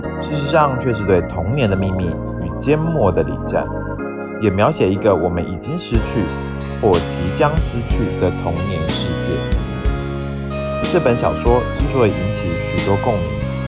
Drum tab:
CC |------|------|------|x-----|
RD |------|------|------|-xxxxx|
SD |------|------|------|---o--|
BD |------|------|------|o----o|

CC |------|------|------|
RD |xxxxxx|xxxxxx|xxxxxx|
SD |---o--|---o--|---o--|
BD |o----o|o----o|o-----|